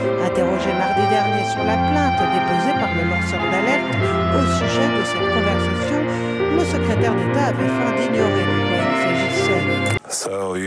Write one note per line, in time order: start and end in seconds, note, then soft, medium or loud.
0.00 0.29 A2 medium
0.00 1.55 G3 medium
0.00 1.55 A3 medium
0.00 1.55 C4 medium
0.00 0.20 G4 medium
0.00 0.65 C5 medium
0.35 0.90 E2 medium
0.35 0.66 C4 medium
0.65 1.54 G5 medium
0.96 1.24 A2 medium
0.96 1.12 G4 medium
1.27 1.42 A3 medium
1.57 2.12 F2 medium
1.57 7.55 F3 medium
1.57 4.57 G#3 medium
1.57 1.88 C4 medium
1.57 4.57 F4 medium
1.57 2.80 G5 medium
2.18 2.73 C3 medium
2.18 2.34 G#4 medium
2.48 2.79 C4 medium
2.79 3.34 F2 medium
2.79 3.38 F5 medium
3.39 4.01 C3 medium
3.39 3.55 G#4 medium
3.39 3.94 F5 medium
3.70 3.86 C4 medium
3.94 4.01 F5 medium
4.00 4.54 F2 medium
4.00 4.16 G4 medium
4.00 4.63 E5 medium
4.31 4.46 C4 medium
4.60 5.14 A#2 medium
4.60 4.91 A#3 medium
4.60 7.56 A#3 medium
4.60 9.97 D4 medium
4.60 5.84 D5 medium
5.20 5.74 F2 medium
5.20 5.35 G4 medium
5.50 5.81 A#3 medium
5.80 6.33 A#2 medium
5.80 6.11 C5 medium
6.12 7.26 A#4 medium
6.40 7.00 F2 medium
6.40 6.55 G4 medium
6.69 6.85 A#3 medium
6.99 7.53 A#2 medium
6.99 7.14 G4 medium
7.29 7.44 C4 medium
7.59 8.12 C3 medium
7.59 9.97 C3 medium
7.59 9.97 A#3 medium
7.59 7.89 C4 medium
7.59 9.97 F4 medium
7.59 8.22 C5 medium
8.18 8.72 G2 medium
8.18 8.34 G4 medium
8.18 8.81 D5 medium
8.48 8.78 A#3 medium
8.77 9.31 C3 medium
8.77 9.11 E5 medium
9.10 9.38 F5 medium
9.36 9.97 G2 medium
9.36 9.52 G4 medium
9.36 9.97 F5 medium
9.67 9.82 C4 medium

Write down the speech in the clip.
Interrogé mardi dernier sur la plainte déposée par le lanceur d'alerte au sujet de cette conversation, le secrétaire d'État avait feint d'ignorer de quoi il s'agissait.